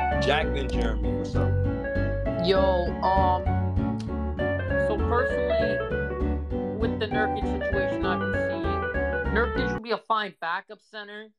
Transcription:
Already playing: upright bass D2
0.00 electric slide guitar F#5
0.11 upright bass C#2, steel-string acoustic guitar D3 F#3 A3 C#4 F#4, electric slide guitar D5
0.31 electric slide guitar A4
0.41 upright bass B1, steel-string acoustic guitar D3 F#3 B3 D4 G4, electric slide guitar B4
0.73 upright bass A1, steel-string acoustic guitar D3 F#3 B3 D4 G4
1.03 upright bass G1, steel-string acoustic guitar D3 F#3 B3 D4 G4
1.34 upright bass F#1, steel-string acoustic guitar D3 F#3 B3 D4 G4, electric slide guitar B4
1.64 upright bass A1, steel-string acoustic guitar E3 G3 C#4 E4 A4
1.83 electric slide guitar C#5, muted upright bass stroke
1.95 upright bass G1, steel-string acoustic guitar E3 G3 C#4 E4 A4
2.25 upright bass B1, steel-string acoustic guitar E3 G3 C#4 E4 A4, electric slide guitar E5
2.55 upright bass C#2, steel-string acoustic guitar E3 G3 C#4 E4 A4, electric slide guitar C#5
2.85 upright bass D2, steel-string acoustic guitar D3 F#3 A3 C#4 F#4
3.04 electric slide guitar D5
3.16 upright bass E2, steel-string acoustic guitar D3 F#3 A3 C#4 F#4
3.46 upright bass F#2, steel-string acoustic guitar D3 F#3 A3 C#4 F#4, electric slide guitar F#5
3.76 upright bass A2, steel-string acoustic guitar D3 F#3 A3 C#4 F#4
4.06 upright bass D2, steel-string acoustic guitar D3 F#3 A3 C#4 F#4
4.37 upright bass F#2, steel-string acoustic guitar D3 F#3 A3 C#4 F#4, electric slide guitar D5
4.59 electric slide guitar C5
4.68 upright bass C#2, steel-string acoustic guitar D3 F#3 A3 C#4 F#4, electric slide guitar C#5
4.89 electric slide guitar E4
4.98 upright bass E2, steel-string acoustic guitar D3 F#3 A3 C#4 F#4, electric slide guitar A4
5.18 electric slide guitar C#5
5.28 upright bass D2, steel-string acoustic guitar D3 F#3 A3 D4 F#4 B4, electric slide guitar D5
5.50 electric slide guitar E5
5.59 upright bass B1, steel-string acoustic guitar D3 F#3 A3 D4 F#4 B4, electric slide guitar C#5
5.80 electric slide guitar A4
5.90 upright bass C#2, steel-string acoustic guitar D3 F#3 A3 D4 F#4 B4, electric slide guitar B4
6.10 electric slide guitar F#4
6.20 upright bass D2, steel-string acoustic guitar D3 F#3 A3 D4 F#4 B4
6.50 upright bass G2, steel-string acoustic guitar D3 F#3 B3 D4 G4
6.80 upright bass F#2, steel-string acoustic guitar D3 F#3 B3 D4 G4
7.11 upright bass E2, steel-string acoustic guitar D3 F#3 B3 D4 G4, electric slide guitar G5
7.41 upright bass D2, steel-string acoustic guitar D3 F#3 B3 D4 G4
7.61 electric slide guitar D5
7.72 upright bass A2, steel-string acoustic guitar E3 G3 C#4 E4 A4, electric slide guitar C#5
7.92 electric slide guitar E4
8.01 upright bass G2, steel-string acoustic guitar E3 G3 C#4 E4 A4, electric slide guitar G4
8.21 electric slide guitar B4
8.32 upright bass F#2, steel-string acoustic guitar E3 G3 C#4 E4 A4, electric slide guitar C#5
8.53 electric slide guitar E4
8.63 upright bass E2, steel-string acoustic guitar E3 G3 C#4 E4 A4, electric slide guitar G4
8.82 electric slide guitar B4
8.94 upright bass D2, steel-string acoustic guitar D3 F#3 A3 C#4 F#4, electric slide guitar C#5
9.13 electric slide guitar B4
9.24 upright bass C#2, steel-string acoustic guitar D3 F#3 A3 C#4 F#4, electric slide guitar A#4
9.44 electric slide guitar A4
9.55 upright bass B1, steel-string acoustic guitar D3 F#3 A3 C#4 F#4, electric slide guitar B4
9.75 electric slide guitar F#4

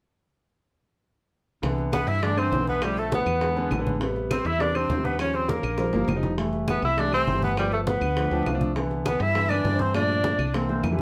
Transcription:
1.62 fretless electric bass C2, grand piano D3 E3 B3, high bongo, high conga
1.78 high bongo, high conga
1.92 tenor saxophone B3, flute B4, high bongo, high conga, claves
2.07 fretless electric bass G2, tenor saxophone E4, flute E5, high bongo, high conga
2.21 grand piano D3 E3 A3, tenor saxophone D4, flute D5, high bongo, high conga
2.36 grand piano D3 E3 D4, tenor saxophone C4, flute C5, high bongo, high conga, claves
2.52 fretless electric bass B1, high bongo, low bongo, high conga
2.59 grand piano D3 E3 B3
2.67 tenor saxophone B3, flute B4, high conga
2.81 grand piano D3 F3 A3, tenor saxophone G3, flute G4, high bongo, high conga, claves
2.97 tenor saxophone A3, flute A4, high bongo, high conga
3.12 tenor saxophone B3, flute B4, high bongo, high conga
3.26 fretless electric bass E2, high bongo, high conga, claves
3.40 grand piano D3 G#3 B3, high bongo, high conga
3.55 grand piano D3 G#3 B3, high bongo, high conga
3.71 fretless electric bass A1, high bongo, low bongo, high conga, claves
3.77 grand piano D3 G#3 B3
3.87 high conga
3.99 grand piano C3 G3 B3, high bongo, high conga
4.16 high bongo, high conga
4.31 tenor saxophone C4, flute C5, high bongo, high conga, claves
4.45 fretless electric bass E2, tenor saxophone E4, flute E5, high bongo, high conga
4.59 grand piano C3 G3 B3, tenor saxophone D4, flute D5, high bongo, high conga
4.74 grand piano C3 G3 D4, tenor saxophone C4, flute C5, high bongo, high conga, claves
4.89 fretless electric bass D#2, high bongo, low bongo, high conga
4.97 grand piano C3 G3 D4
5.05 tenor saxophone B3, flute B4, high conga
5.18 grand piano F3 G3 C#4, tenor saxophone C#4, flute C#5, high bongo, high conga, claves
5.34 tenor saxophone C4, flute C5, high bongo, high conga
5.49 tenor saxophone A#3, flute A#4, high bongo, high conga
5.63 fretless electric bass A#1, high bongo, high conga, claves
5.78 grand piano F3 G3 C4, high bongo, high conga
5.92 fretless electric bass G1, grand piano F3 G3 A#3, low bongo, high conga
6.08 fretless electric bass F1, low bongo, high conga, claves
6.15 grand piano F3 G3 D#4
6.23 low bongo, high conga
6.37 grand piano E3 G3 A3, high bongo, high conga
6.53 high bongo, high conga
6.68 tenor saxophone B3, flute B4, high bongo, high conga, claves
6.82 fretless electric bass C2, tenor saxophone E4, flute E5, high bongo, high conga
6.96 grand piano E3 G3 A3, tenor saxophone D4, flute D5, high bongo, high conga
7.11 grand piano E3 G3 A3, tenor saxophone C4, flute C5, high bongo, high conga, claves
7.27 fretless electric bass G1, high bongo, low bongo, high conga
7.34 grand piano E3 G3 A3
7.42 tenor saxophone B3, flute B4, high conga
7.56 grand piano F3 A3 B3, tenor saxophone G3, flute G4, high bongo, high conga, claves
7.71 tenor saxophone A3, flute A4, high bongo, high conga
7.87 tenor saxophone B3, flute B4, high bongo, high conga
8.01 fretless electric bass D2, high bongo, high conga, claves
8.16 grand piano F3 A3 D4, high bongo, high conga
8.31 fretless electric bass D2, grand piano F3 A3 D4 G5, high bongo, high conga
8.46 fretless electric bass C2, grand piano F5, high bongo, low bongo, high conga, claves
8.53 grand piano F3 A3 D4
8.61 grand piano E5, high conga
8.75 grand piano D3 E3 B3, high bongo, high conga
8.91 high bongo, high conga
9.05 tenor saxophone B3, flute B4, high bongo, high conga, claves
9.20 fretless electric bass G2, tenor saxophone E4, flute E5, high bongo, high conga
9.35 grand piano D3 E3 B3, high bongo, high conga
9.49 grand piano D3 E3 B3, tenor saxophone D4, flute D5, high bongo, high conga, claves
9.64 fretless electric bass G2, high bongo, low bongo, high conga
9.72 grand piano D3 E3 C4
9.79 tenor saxophone C4, flute C5, high conga
9.94 grand piano A#2 F3 A3, tenor saxophone D4, flute D5, high bongo, high conga, claves
10.09 high bongo, high conga
10.24 high bongo, high conga
10.39 fretless electric bass C2, high bongo, high conga, claves
10.54 grand piano D3 E3 A#3, tenor saxophone C4, flute C5, high bongo, high conga
10.68 grand piano D3 E3 A#3, high bongo, high conga
10.83 fretless electric bass F2, high bongo, low bongo, high conga, claves
10.91 grand piano D3 E3 G3

